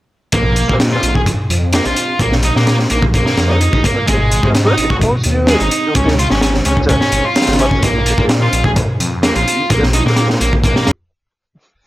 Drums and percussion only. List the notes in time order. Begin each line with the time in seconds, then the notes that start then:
0.32 kick, closed hi-hat
0.56 closed hi-hat
0.69 kick
0.80 snare, closed hi-hat
1.03 closed hi-hat
1.15 kick
1.26 kick, closed hi-hat
1.50 closed hi-hat
1.73 snare, closed hi-hat
1.85 closed hi-hat
1.96 closed hi-hat
2.19 kick, closed hi-hat
2.32 snare
2.43 closed hi-hat
2.56 snare
2.67 snare, closed hi-hat
2.79 snare
2.90 closed hi-hat
3.02 kick
3.14 kick, closed hi-hat
3.26 snare
3.37 snare, closed hi-hat
3.61 closed hi-hat
3.73 kick
3.84 kick, closed hi-hat
4.08 kick, closed hi-hat
4.31 closed hi-hat
4.43 kick
4.55 snare, closed hi-hat
4.78 closed hi-hat
4.90 kick
5.01 kick, closed hi-hat
5.24 closed hi-hat
5.47 snare, closed hi-hat
5.60 closed hi-hat
5.71 closed hi-hat
5.95 kick, closed hi-hat
6.08 snare
6.19 closed hi-hat
6.30 snare
6.41 snare, closed hi-hat
6.54 snare
6.65 closed hi-hat
6.77 kick
6.89 kick, closed hi-hat
7.01 snare
7.12 closed hi-hat
7.36 snare, closed hi-hat
7.42 snare, closed hi-hat
7.47 snare, closed hi-hat
7.53 snare, closed hi-hat
7.59 closed hi-hat
7.71 kick
7.83 kick, closed hi-hat
8.06 closed hi-hat
8.18 kick
8.29 snare, closed hi-hat
8.53 closed hi-hat
8.64 kick
8.76 kick, closed hi-hat
9.00 closed hi-hat
9.23 snare, closed hi-hat
9.36 closed hi-hat
9.48 closed hi-hat
9.70 kick, closed hi-hat
9.83 snare
9.93 closed hi-hat
10.07 snare
10.16 snare, closed hi-hat
10.30 snare
10.41 closed hi-hat
10.53 kick
10.64 kick, closed hi-hat
10.76 snare
10.87 snare, closed hi-hat